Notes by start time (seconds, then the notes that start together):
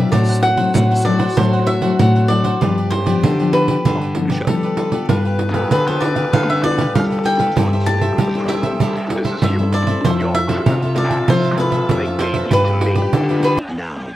Already playing: F#3 C4 D4 G4 B4 D5
0.06 F4
0.12 A2 D4 F#4 A4 C5 D5 F#5, pandeiro
0.29 A4 C5 F#5, pandeiro
0.43 F#5, pandeiro
0.57 F#3 C4 D4 A4 C5 F#5, pandeiro
0.74 A2 F#5, pandeiro
0.91 A4 C5 F#5, pandeiro
1.05 F#3 C4 D4 A4 C5 D5 F#5, pandeiro
1.19 A4 C5 F#5, pandeiro
1.36 A2 F#3 C4 D4 A4 C5 F#5, pandeiro
1.53 A4 C5 F#5, pandeiro
1.67 E5, muted cavaquinho stroke, pandeiro
1.82 F#3 C4 D4 A4 C5 F#5, pandeiro
1.99 A2 F#5, pandeiro
2.15 A4 C5 F#5, pandeiro
2.28 F#3 C4 D4 A4 C5 D5 F#5, pandeiro
2.44 A4 C5 F#5, pandeiro
2.61 G2 F3 B3 D4 F4 G4 B4 D5, pandeiro
2.77 G4 B4 D5, pandeiro
2.90 C5, muted cavaquinho stroke, pandeiro
3.06 F3 B3 D4 G4 B4 D5, pandeiro
3.23 D3, pandeiro
3.39 F3 B3 D4 G4 B4 D5, pandeiro
3.53 F4 G4 B4 D5, pandeiro
3.68 G4 B4 D5, pandeiro
3.85 G2 D3 F4 G4 B4 D5, pandeiro
4.01 G4 B4 D5, pandeiro
4.15 F3 B3 D4, muted cavaquinho stroke, pandeiro
4.29 G4 B4 D5, pandeiro
4.47 D3 F3 G3 B3 D4 A4, pandeiro
4.63 G4 B4 D5, pandeiro
4.77 F4 G4 B4 D5, pandeiro
4.92 B3 F4 G4 A4 B4 D5, pandeiro
5.09 G2 G3 D4 G4 B4 F5, pandeiro
5.25 G4 B4 F5, pandeiro
5.39 muted cavaquinho stroke, pandeiro
5.54 B3 F4 G4 A4 B4 F5, pandeiro
5.71 D3 B4, pandeiro
5.87 B3 F4 G4 A4 B4 C5 F5, pandeiro
6.00 D4 G4 B4 D5 F5, pandeiro
6.15 G4 B4 F5, pandeiro
6.33 D3 G3 D4 G4 B4 F5, pandeiro
6.49 G4 B4 E5 F5, pandeiro
6.63 B3 F4 A4 D5, muted cavaquinho stroke, pandeiro
6.78 G4 B4 F5, pandeiro
6.94 D3 G3 B3 F4 A4 F5, pandeiro
7.10 G4 B4 F5, pandeiro
7.25 D4 G4 B4 F5 G5, pandeiro
7.39 D4 E4 G4 A4 B4 F5, pandeiro
7.57 G2 G3 E4 G4 A4 C5 E5, pandeiro
7.73 A4 C5 E5, pandeiro
7.86 D4 E4 A4 A5, muted cavaquinho stroke, pandeiro
8.01 A4 C5 E5, pandeiro
8.18 G3, pandeiro
8.35 D4 E4 A4 C5 E5, pandeiro
8.48 E4 A4 C5 E5, pandeiro
8.63 A4 C5 E5, pandeiro
8.80 G3 D4 E4 A4 C5 E5, pandeiro
8.97 A4 C5 E5, pandeiro
9.10 D4 E4 A4, muted cavaquinho stroke, pandeiro
9.25 A4 C5 E5, pandeiro
9.42 G2 G3 E5, pandeiro
9.59 D4 E4 A4 C5 E5, pandeiro
9.72 E4 A4 C5 D5 E5, pandeiro
9.87 C4 E4 A4 C5 E5, pandeiro
10.04 F2 F3 F4 A4 C5 E5, pandeiro
10.20 A4 C5 E5, pandeiro
10.34 E5, muted cavaquinho stroke, pandeiro
10.49 C4 E4 A4 C5 E5, pandeiro
10.66 C3, pandeiro
10.82 C4 A4 C5 E5, pandeiro
10.96 F4 A4 C5 D5 E5, pandeiro
11.11 A4 C5 E5, pandeiro
11.28 C3 F3 F4 A4 C5 E5, pandeiro
11.44 A4 C5 E5, pandeiro
11.58 C4 E4 A4 B4, muted cavaquinho stroke, pandeiro
11.72 A4 C5 E5, pandeiro
11.89 F2 C3 C4 A4 E5, pandeiro
12.05 A4 C5 E5, pandeiro
12.19 F4 A4 C5 E5, pandeiro
12.34 D4 F4 A4 B4 C5 E5, pandeiro
12.51 G2 G3 F4 G4 B4 D5, pandeiro
12.67 G4 B4 D5, pandeiro
12.81 muted cavaquinho stroke, pandeiro
12.95 D4 F4 G4 B4 D5, pandeiro
13.13 D3, pandeiro
13.29 D4 F4 G4 B4 D5, pandeiro
13.43 F4 G4 B4 D5, pandeiro